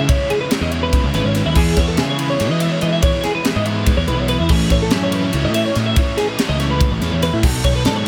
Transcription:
0.07 overdriven electric guitar C#3 G#3 C#4 E4, clean electric guitar C#5, kick, ride
0.30 clean electric guitar G#4, ride
0.41 clean electric guitar B4
0.49 overdriven electric guitar C#3 G#3 C#4 E4, clean electric guitar G#4, snare, ride
0.61 picked electric bass E2, clean electric guitar D#5
0.70 overdriven electric guitar G#3 C#4 E4, clean electric guitar C#5, ride
0.83 clean electric guitar B4
0.92 overdriven electric guitar C#3 G#3 C#4 E4, kick, ride
1.04 picked electric bass C#2, clean electric guitar C#5
1.13 picked electric bass G#1, overdriven electric guitar G#3 C#4 E4, clean electric guitar B4, snare, ride
1.24 picked electric bass G#1, clean electric guitar C#5
1.35 clean electric guitar B4, snare, ride
1.46 picked electric bass D#2, clean electric guitar E4
1.55 picked electric bass E2, overdriven electric guitar E3 G#3 B3 E4, clean electric guitar G#4, kick, crash
1.77 picked electric bass E2, clean electric guitar C#5, kick, snare, ride
1.88 clean electric guitar A4
1.97 picked electric bass C#3, overdriven electric guitar E3 G#3 B3 E4, clean electric guitar G#4, snare, ride
2.09 clean electric guitar C#5
2.18 overdriven electric guitar G#3 B3 E4, clean electric guitar B4, ride
2.30 clean electric guitar C#5
2.39 picked electric bass G#2, overdriven electric guitar E3 G#3 B3 E4, ride
2.50 picked electric bass E3, clean electric guitar D#5
2.60 overdriven electric guitar G#3 B3 E4, clean electric guitar E5, ride
2.72 clean electric guitar C#5
2.81 picked electric bass E3, clean electric guitar D#5, ride
2.93 clean electric guitar E5
3.02 overdriven electric guitar E3 G#3 B3 E4, clean electric guitar C#5, kick, ride
3.23 clean electric guitar G#4, snare, ride
3.35 clean electric guitar B4
3.44 overdriven electric guitar E3 G#3 B3 E4, clean electric guitar G#4, snare, ride
3.56 picked electric bass G#2, clean electric guitar D#5
3.65 overdriven electric guitar G#3 B3 E4, clean electric guitar C#5, ride
3.76 clean electric guitar B4
3.85 overdriven electric guitar E3 G#3 B3 E4, kick, snare, ride
3.97 picked electric bass E2, clean electric guitar C#5
4.07 picked electric bass B1, overdriven electric guitar G#3 B3 E4, clean electric guitar B4, ride
4.18 picked electric bass B1, clean electric guitar C#5
4.28 clean electric guitar B4, ride
4.40 picked electric bass E2, clean electric guitar E4
4.49 picked electric bass A1, overdriven electric guitar A2 E3 A3 C#4 E4, clean electric guitar G#4, kick, crash
4.70 picked electric bass A1, clean electric guitar C#5, kick, ride
4.82 clean electric guitar A4
4.91 picked electric bass F#2, overdriven electric guitar E3 A3 C#4 E4, clean electric guitar G#4, snare, ride
5.03 clean electric guitar C#5
5.11 overdriven electric guitar A3 C#4 E4, clean electric guitar B4, ride
5.24 clean electric guitar C#5
5.32 picked electric bass C#2, overdriven electric guitar A2 E3 A3 C#4 E4, ride
5.44 picked electric bass A2, clean electric guitar D#5
5.53 overdriven electric guitar A3 C#4 E4, clean electric guitar E5, ride
5.65 clean electric guitar C#5
5.75 picked electric bass A2, clean electric guitar D#5, snare, ride
5.86 clean electric guitar E5
5.96 overdriven electric guitar A2 E3 A3 C#4 E4, clean electric guitar C#5, kick, ride
6.17 clean electric guitar G#4, snare, ride
6.28 clean electric guitar B4
6.37 overdriven electric guitar E3 A3 C#4 E4, clean electric guitar G#4, snare, ride
6.49 picked electric bass C#2, clean electric guitar D#5
6.58 overdriven electric guitar A3 C#4 E4, clean electric guitar C#5, snare, ride
6.71 clean electric guitar B4
6.79 overdriven electric guitar A2 E3 A3 C#4 E4, kick, ride
6.91 picked electric bass A1, clean electric guitar C#5
7.00 picked electric bass E2, overdriven electric guitar A3 C#4 E4, clean electric guitar B4, snare, ride
7.12 picked electric bass E2, clean electric guitar C#5
7.22 clean electric guitar B4, snare, ride
7.33 picked electric bass A2, clean electric guitar E4
7.42 picked electric bass B1, overdriven electric guitar B2 D#3 F#3 B3 D#4 A4, clean electric guitar F#4, kick, crash
7.64 picked electric bass B1, clean electric guitar C#5, kick, ride
7.75 clean electric guitar B4
7.84 picked electric bass G#2, overdriven electric guitar F#3 B3 D#4 A4, clean electric guitar A4, snare, ride
7.96 clean electric guitar C#5

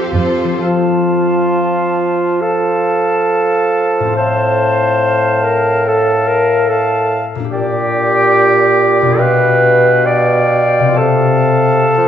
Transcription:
Already playing: viola section F3 C4, harp F3 C4 F4 A4 C5, cello section G4, clarinet G4, violin section A4 C5 F5
0.13 double bass section F2, viola section F3 C4, cello section F4, violin section A4 C5
0.31 harp C5
0.44 harp F3
0.49 harp C4
0.53 harp F4
0.58 bassoon F3, clarinet F4, harp A4, oboe F5, flute A5
2.41 clarinet A4, oboe F5, flute A5
4.00 harp A2
4.04 harp C4
4.09 harp F4
4.13 harp A4, clarinet C5, flute A5
4.17 bassoon A2, oboe F5
5.44 clarinet A#4
5.88 clarinet A4, oboe F5, flute A5
6.27 clarinet A#4
6.69 clarinet A4, oboe F5, flute A5
7.35 harp A#2
7.40 harp D4
7.44 harp G4
7.50 bassoon A#2, clarinet G4, oboe D5, flute G5
9.02 harp B2
9.06 harp D4
9.11 harp F4
9.15 harp G4, clarinet B4, flute G5
9.20 bassoon B2, oboe F5
10.04 clarinet D5, oboe F5, flute G5
10.80 harp C3
10.85 harp C4
10.89 harp F4
10.93 harp A4, flute A5
10.98 bassoon C3, clarinet A4, oboe F5
11.97 bassoon F3

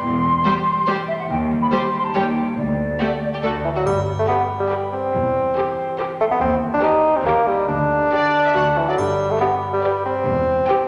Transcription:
Already playing: harp G4, flute C6
0.02 double bass section E1, cello section E2, harp E3
0.24 harp G3
0.44 viola section G3, harp G4, violin section G4 C5
0.66 harp C5
0.87 viola section G3, harp G4, violin section G4 C5
1.08 harp C5, flute E5
1.19 flute F#5
1.29 cello section D#2, double bass section D#2, harp D#3, flute G5
1.51 harp G3
1.62 flute B5
1.71 viola section G3, harp G4, violin section G4 C5, flute C6
1.93 harp C5
2.04 flute A5
2.13 cello section D#2, double bass section D#2, harp D#3, viola section G3, violin section G4 C#5, flute G5
2.35 harp G4 C#5
2.57 cello section D2, double bass section D2, harp D3, flute D5
2.79 harp A3
2.99 viola section A3, violin section F#4 G4, harp G4
3.22 harp D5
3.33 violin section G4
3.42 cello section D2, double bass section D2, harp D3, viola section A3, violin section F#4 A4
3.64 bassoon E3, harp F#4 D5
3.76 bassoon F#3, violin section F#4
3.86 double bass section G1, cello section G2, harp G2, bassoon G3, triangle
4.08 harp B3
4.19 bassoon A3
4.28 bassoon B3, violin section G4 B4, harp G4, viola section G4
4.50 harp D5
4.60 bassoon G3
4.70 violin section G4 B4, viola section G4, harp B4
4.93 bassoon C4, harp D5
5.15 double bass section E1, cello section E2, harp E3
5.36 harp C4
5.56 violin section G4 C5, harp G4, viola section G4
5.78 harp C5
5.99 harp G4, violin section G4 C5, viola section G4
6.20 bassoon A3, harp C5
6.31 bassoon B3
6.41 cello section D#2, double bass section D#2, harp D#3, bassoon C4
6.62 harp C4
6.73 bassoon D4
6.83 bassoon D#4, harp G4, violin section G4 C5, viola section G4
7.05 harp C5
7.16 bassoon C4
7.25 cello section D#2, double bass section D#2, harp D#3, bassoon A#3, viola section G4, violin section A#4 C#5
7.47 bassoon G3, harp G4 D#5
7.68 double bass section D2, cello section D2, harp D3, bassoon D4
7.91 harp D4
8.12 harp G4, viola section G4, violin section D5
8.33 harp B4
8.45 violin section E5
8.54 cello section D2, double bass section D2, harp D3, viola section F#4, violin section D5 F#5
8.76 bassoon E3, harp F#4 A4
8.88 bassoon F#3, violin section D5
8.98 double bass section G1, cello section G2, harp G2, bassoon G3, triangle
9.19 harp D4
9.31 bassoon A3
9.40 bassoon B3, viola section G4, violin section B4 D5
9.62 harp B4
9.73 bassoon G3
9.83 viola section G4, violin section B4 D5, harp D5
10.05 bassoon C4, harp B4
10.26 double bass section E1, cello section E2, harp E3
10.48 harp C4
10.68 harp G4, viola section G4, violin section C5 G5

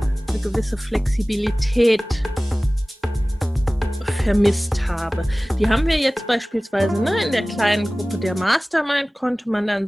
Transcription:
0.02 log drum bass G#1, kick, shaker
0.16 shaker
0.28 log drum bass A#1, open hi-hat, shaker
0.42 shaker
0.54 log drum bass F#1, kick, shaker
0.69 shaker
0.80 shaker
0.95 log drum bass F#1, shaker
1.06 kick, shaker
1.20 shaker
1.32 log drum bass G#1, shaker
1.47 kick, cross-stick, shaker
1.59 kick, shaker
1.73 shaker
1.84 shaker
1.99 cross-stick, shaker
2.10 log drum bass A#1, kick, shaker
2.25 cross-stick, shaker
2.37 log drum bass C#2, open hi-hat, shaker
2.51 log drum bass C#2, shaker
2.63 kick, shaker
2.77 shaker
2.89 shaker
3.03 log drum bass C#2, cross-stick, shaker
3.15 kick, shaker
3.29 shaker
3.41 log drum bass D#2, shaker
3.55 kick, shaker
3.67 log drum bass C#2, kick, shaker
3.82 log drum bass C#2, cross-stick, shaker
3.93 shaker
4.08 log drum bass D#2, cross-stick, shaker
4.19 log drum bass C#2, kick, shaker
4.34 shaker
4.45 log drum bass D#2, open hi-hat, shaker
4.60 shaker
4.72 log drum bass C#2, kick, shaker
4.86 shaker
4.98 shaker
5.12 log drum bass C#2, cross-stick, shaker
5.24 kick, shaker
5.38 shaker
5.50 log drum bass B1, shaker
5.64 kick, cross-stick, shaker
5.76 kick, shaker
5.91 shaker
6.02 shaker
6.17 cross-stick, shaker
6.79 synth keys F#2 G#3 A#3 C#4 D#4, shaker
6.89 synth keys F4
6.95 shaker
7.06 shaker
7.21 shaker
7.32 shaker
7.46 shaker
7.59 shaker
7.74 shaker
7.85 shaker
7.99 shaker
8.10 shaker
8.26 shaker
8.37 shaker

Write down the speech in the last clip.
eine gewisse Flexibilität vermisst habe. Die haben wir jetzt beispielsweise ne, in der kleinen Gruppe der Mastermind, konnte man dann